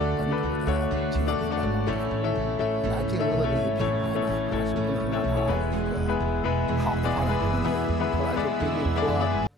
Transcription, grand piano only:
Already playing: D3 A3 D4 F#4 A4 D5 E5
0.31 A3 D4 F#4 A4 B4
0.67 A3 D4 F#4 A4 C#5
1.26 A3 D4 F#4 A4 D5
1.50 A3 D4 F#4 A4 D5
1.86 A2 A3 C#4 E4 A4 C#5
2.23 A3 C#4 E4 A4 E5
2.59 A3 C#4 E4 A4 E5
3.19 A3 C#4 E4 A4 E5
3.43 A3 C#4 E4 A4 C#5
3.79 A2 A3 C#4 E4 A4 C#5
4.15 A3 C#4 E4 A4 C#5
4.51 A3 C#4 E4 A4 C#5
5.11 A3 C#4 E4 A4 C#5
5.35 A3 C#4 E4 A4 C#5
5.48 E3 G#3 B3 E4 G#4 B4
6.08 G#3 B3 E4 G#4 B4
6.44 G#3 B3 E4 G#4 B4
7.04 G#3 B3 E4 G#4 D5
7.28 G#3 B3 E4 G#4 B4
7.41 E3
7.63 G#3 B3 E4 G#4 B4
7.99 G#3 B3 E4 G#4 B4
8.36 G#3 B3 E4 G#4 D5
8.96 G#3 B3 E4 G#4 D5
9.08 E5
9.19 G#3 B3 E4 G#4 D5
9.32 G#5

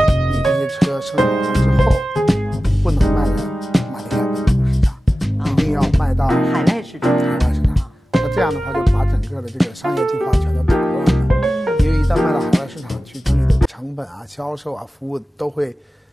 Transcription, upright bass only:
0.08 F1
1.55 C2
2.28 G#1
2.64 G1
3.01 F1
4.47 C2
5.21 G#1
5.57 G1
5.94 F1
7.41 D2
8.14 A#1
8.50 F1
8.87 G1
10.33 D#2
11.06 C2
11.80 F1
13.26 C2

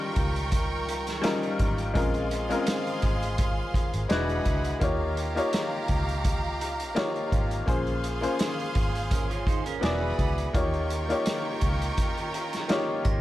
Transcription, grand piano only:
Already playing: G3 C#4 D#4 F4 A#4
1.22 G3 C#4 D#4 F4 A#4
1.94 G#3 C4 C#4 F4 A#4
2.49 G#3 C4 C#4 F4 A#4
4.09 G#3 D4 E4 F#4 B4
4.80 A#3 D#4 F4 G4 C#5
5.35 A#3 D#4 F4 G4 C#5
6.95 A#3 D#4 F4 G4 C#5
7.66 A#3 C#4 F4 G#4 C5
8.21 A#3 C#4 F4 G#4 C5
9.81 B3 E4 F#4 G#4 D5
10.53 A#3 D#4 F4 G4 C#5
11.09 A#3 D#4 F4 G4 C#5
12.68 A#3 D#4 F4 G4 C#5

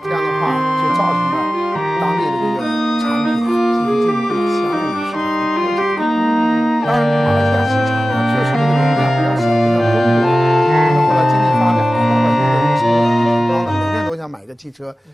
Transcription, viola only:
0.04 G4
0.47 C4
0.89 D4
1.32 D#4
1.54 F4
1.75 G4
2.18 F4
2.61 D#4
3.03 D4
3.25 D#4
3.45 F4
3.87 G#4
4.08 G4
4.30 F4
4.73 D#4
4.95 D4
5.15 D#4
5.56 F4
5.78 G4
5.99 D#4
6.84 A#3
7.68 C4
8.11 D4
8.54 A#3
8.75 C4
8.97 D4
9.17 D#4
9.39 F4
11.10 D#4
11.53 D4
12.83 F4
13.69 D#4

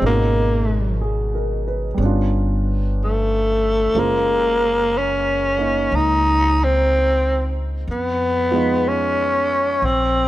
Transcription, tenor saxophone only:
0.06 A#3
3.03 A3
3.99 A#3
4.97 C#4
5.95 D#4
6.64 C4
7.91 B3
8.88 C#4
9.85 C4

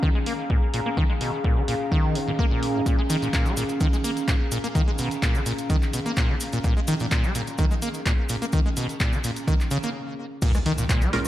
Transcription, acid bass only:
0.03 D#3
0.15 G#3
0.26 A#3
0.50 A#2
0.74 A#2
0.86 A#3
0.97 D#3
1.10 G#3
1.21 B2
1.44 A#2
1.57 D#3
1.68 A#2
1.92 D#3
2.15 A#2
2.28 A#2
2.39 A#3
2.51 A#2
2.75 G#2
2.86 A#2
2.99 G#3
3.10 D#3
3.22 A#2
3.33 A#2
3.46 G#3
3.57 A#2
3.80 D#3
3.93 G#3
4.04 A#3
4.28 A#2
4.51 A#2
4.64 A#3
4.75 D#3
4.88 G#3
4.99 B2
5.22 A#2
5.35 D#3
5.46 A#2
5.70 D#3
5.93 B2
6.06 A#3
6.17 A#2
6.29 D#3
6.53 A#2
6.64 A#2
6.77 G#3
6.88 D#3
7.00 A#2
7.11 A#2
7.24 G#3
7.35 A#2
7.59 D#3
7.71 G#3
7.82 A#3
8.06 A#2
8.29 A#2
8.42 A#3
8.53 D#3
8.66 G#3
8.77 B2
9.00 A#2
9.13 D#3
9.24 A#2
9.48 D#3
9.71 C#3
9.84 A#3
10.42 A#2
10.55 G#3
10.66 D#3
10.78 A#2
10.89 A#2
11.02 G#3
11.13 A#2

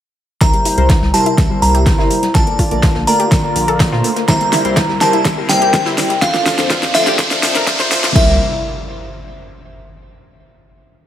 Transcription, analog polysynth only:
0.41 G3 E4 A#4 C5
0.78 G3 E4 A#4 C5
1.14 G3 E4 A#4 C5
1.50 G3 E4 A#4 C5
1.99 G3 E4 A#4 C5
2.35 F4 A4 A#4 D5
2.71 A3 F4 A#4 D5
3.07 A3 F4 A#4 D5
3.44 A#3 F4 A#4 D5
3.92 A3 F4 A#4 C5
4.29 G3 E4 A#4 C5
4.65 G3 E4 A#4 C5
5.01 G3 E4 A#4 C5
5.37 G3 E4 A#4 C5
5.86 G3 E4 A#4 C5
6.22 F3 D4 A4 C5
6.58 F3 D4 A4 C5
6.95 F3 D4 A4 C5
7.31 F3 D4 A4 C5
7.79 F3 D4 A4 C5
8.16 G3 E4 A#4 C5

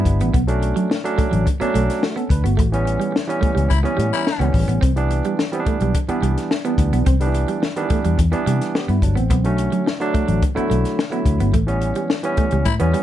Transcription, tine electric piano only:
Already playing: G3 B3 D4 E4
0.47 F#3 A3 C#4 D4
1.04 F#3 A3 C#4 D4
1.60 F#3 A3 C#4 D4
2.03 A3 F#4
2.17 C#4 A4
2.31 D4 B4
2.45 A3 F#4
2.72 E3 G3 B3 C#4
3.27 E3 G3 B3 C#4
3.84 E3 G3 B3 C#4
4.39 E3 G3 B3 C#4
4.96 E3 G3 B3 D4
5.52 E3 G3 B3 C4
5.60 D4
6.08 E3 G3 B3 D4
6.65 E3 G3 B3 D4
7.20 D3 G3 B3 D4
7.27 E3
7.76 D#3 G3 B3 D4
7.82 E3
8.32 E3 G3 B3 D4
8.75 B3 G4
8.89 G3 E4
9.03 F#3 D4
9.17 E3 C4
9.44 D3 F#3 A3 C#4
10.00 D3 F#3 A3 D4
10.55 D3 F#3 A3 E4
11.10 D3 F#3 A3 E4
11.67 E3 G3 B3 C#4
12.23 E3 G3 B3 C#4
12.79 E3 G3 B3 C#4

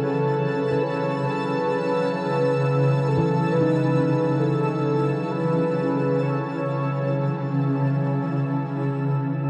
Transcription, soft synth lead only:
Already playing: A4
0.83 C#5
1.26 B4
3.08 A4
3.52 B4
4.39 A4
5.31 B4
6.22 C#5

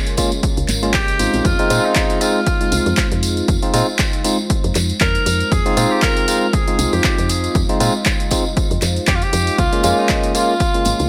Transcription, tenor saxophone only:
0.94 G4
1.45 F4
1.85 D#4
2.21 F4
5.01 A#4
5.52 G#4
5.91 G4
6.02 A#4
6.53 G#4
6.93 G4
7.30 G#4
9.08 G4
9.15 F4
9.23 G4
9.58 F4
9.98 D#4
10.35 F4

